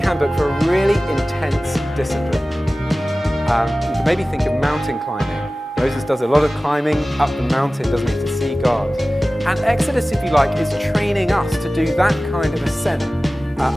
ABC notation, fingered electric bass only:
X:1
M:4/4
L:1/16
Q:"Swing" 1/4=105
K:Ab
V:1 name="Fingered electric bass" clef=bass
F,,,3 F,,, C,,2 A,,,2 G,,,3 F,,, D,,2 =D,,2 | E,,3 C,, G,,2 E,,2 C,,3 B,,, _G,,,2 =G,,,2 | A,,,2 z2 A,,,2 z2 A,,,2 z2 A,,,2 z2 | D,,3 D,, D,2 A,,,2 G,,,3 F,,, _G,,,2 =G,,,2 |
A,,,3 G,,, E,,2 C,,2 A,,,3 G,,, A,,,2 =A,,,2 | B,,,3 G,,, =D,,2 B,,,2 z3 F,,, _D,,2 =D,,2 |]